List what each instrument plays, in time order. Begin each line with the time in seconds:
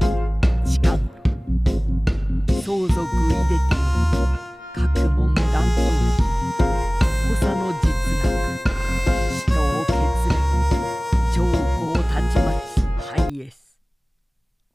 0.01 sub bass G#1, tonewheel organ G#3 C4 F4, upright piano F4 G#4 C5 F5, kick, closed hi-hat
0.43 sub bass A#1, kick, cross-stick
0.65 sub bass C2, tonewheel organ F2 C3
0.83 sub bass G#1, tonewheel organ G#3 C4 F4, kick, cross-stick, closed hi-hat
1.25 kick
1.47 sub bass A#1, tonewheel organ F2 C3
1.66 sub bass G#1, tonewheel organ G#3 C4 F4, kick, closed hi-hat
1.88 tonewheel organ F2 C3
2.07 sub bass G1, kick, cross-stick
2.30 tonewheel organ F2 C3
2.48 tonewheel organ G#3 C4 F4, kick, open hi-hat
2.89 harmonica A#4, kick, hi-hat pedal
3.12 sub bass A#1, tonewheel organ A#2 F3
3.30 sub bass C2, tonewheel organ A#3 C#4 F4, kick, closed hi-hat
3.71 sub bass C#2, harmonica F4, kick, cross-stick
3.94 sub bass D#2, tonewheel organ A#2 F3
4.12 sub bass C2, tonewheel organ A#3 C#4 F4, kick, closed hi-hat
4.76 sub bass C#2, tonewheel organ A#2 F3
4.95 sub bass C2, tonewheel organ A#3 C#4 F4, closed hi-hat
5.18 tonewheel organ A#2 F3
5.37 sub bass A#1, harmonica G#4, cross-stick
5.59 tonewheel organ A#2 F3
5.77 tonewheel organ A#3 C#4 F4, open hi-hat
6.00 tonewheel organ A#2 F3
6.19 sub bass F1, harmonica A#4, kick
6.41 tonewheel organ F2 C3
6.59 sub bass G1, tonewheel organ G#3 C4 F4, upright piano F4 G#4 C5 F5, kick, closed hi-hat
6.84 sub bass F1
7.01 sub bass G#1, harmonica C5, kick, cross-stick
7.24 tonewheel organ F2 C3
7.42 tonewheel organ G#3 C4 F4, upright piano F4 G#4 C5 F5, harmonica A#4, kick, closed hi-hat
7.83 sub bass F1, harmonica C5, kick
8.06 tonewheel organ F2 C3
8.23 sub bass G1, tonewheel organ G#3 C4 F4, upright piano F4 G#4 C5 F5, kick, closed hi-hat
8.47 tonewheel organ F2 C3
8.66 sub bass F1, harmonica C5, kick, cross-stick
8.89 tonewheel organ F2 C3
9.06 sub bass G#1, tonewheel organ G#3 C4 F4, upright piano F4 G#4 C5 F5, kick, open hi-hat
9.30 tonewheel organ F2 C3
9.47 sub bass A#1, harmonica C#5, kick, hi-hat pedal
9.71 tonewheel organ A#2 F3
9.88 sub bass C2, tonewheel organ A#3 C#4 F4, upright piano F4 A#4 C#5 F5, harmonica A#4, kick, closed hi-hat
10.14 sub bass A#1
10.30 sub bass C#2, kick, cross-stick
10.53 tonewheel organ A#2 F3
10.71 tonewheel organ A#3 C#4 F4, upright piano F4 A#4 C#5 F5, kick, closed hi-hat
11.13 sub bass A#1, kick
11.36 tonewheel organ A#2 F3
11.53 sub bass C2, tonewheel organ A#3 C#4 F4, upright piano F4 A#4 C#5 F5, kick, closed hi-hat
11.76 tonewheel organ A#2 F3
11.95 sub bass A#1, harmonica G#4, kick, cross-stick
12.17 tonewheel organ A#2 F3
12.35 sub bass G1, tonewheel organ A#3 C#4 F4, upright piano F4 A#4 C#5 F5, kick, open hi-hat
12.77 sub bass F1, kick, hi-hat pedal
13.17 sub bass G1, upright piano F4 G#4 C5 F5, kick, closed hi-hat